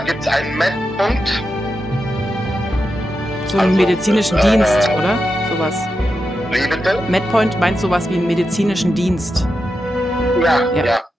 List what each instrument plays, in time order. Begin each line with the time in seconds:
Already playing: double bass section A1, cello section A2, trombone section D3, french horn section B3 G4, violin section D4 D5
0.00 viola section D3 B3
0.26 viola section G3 D4, trombone section A3, violin section A4 A5
0.54 viola section D3 B3
0.82 viola section G3 D4
1.09 viola section D3 B3, trombone section G3, violin section G4 G5, taiko
1.36 viola section G3 D4
1.64 viola section D3 B3
1.89 viola section G3 D4, trombone section G3, violin section G4 G5, taiko mid
2.17 viola section D3 B3, taiko low-mid
2.44 viola section G3 D4, taiko low
2.71 double bass section A1, cello section A2, viola section D3 A3, trombone section D3, french horn section A3 F#4, violin section D4 D5, taiko
3.00 viola section F#3 D4
3.26 viola section D3 A3
3.53 viola section F#3 D4
3.80 viola section D3 A3
4.08 viola section F#3 D4
4.34 viola section D3 A3, trombone section F#3, violin section F#4 F#5, taiko
4.63 viola section F#3 D4
4.90 viola section D3 A3
5.16 viola section F#3 D4
5.45 viola section D3 A3
5.71 viola section F#3 D4
5.98 double bass section A1, cello section A2, trombone section B2, viola section E3 B3, violin section B3 B4, french horn section B3 G#4, taiko
6.27 viola section G#3 E4
6.56 viola section E3 B3
6.83 trombone section F#3, viola section G#3 E4, violin section F#4 F#5
7.11 viola section E3 B3
7.39 viola section G#3 E4
7.67 viola section E3 B3, trombone section E3, violin section E4 E5, taiko
7.95 viola section G#3 E4
8.24 viola section E3 B3
8.52 viola section G#3 E4, taiko high
8.80 viola section E3 B3, taiko high
9.08 viola section G#3 E4, taiko low
9.35 double bass section F#1, cello section F#2, trombone section F#3 C#4, french horn section B3, viola section B3, woodwind section C#4 F#4 A4 F#5, violin section B4, trumpet section B4, taiko
9.64 double bass section F#1, cello section F#2, taiko low-mid
10.18 double bass section F#1, cello section F#2, taiko
10.46 double bass section F#1, cello section F#2, taiko low-mid
10.74 double bass section F#1, cello section F#2, taiko low-mid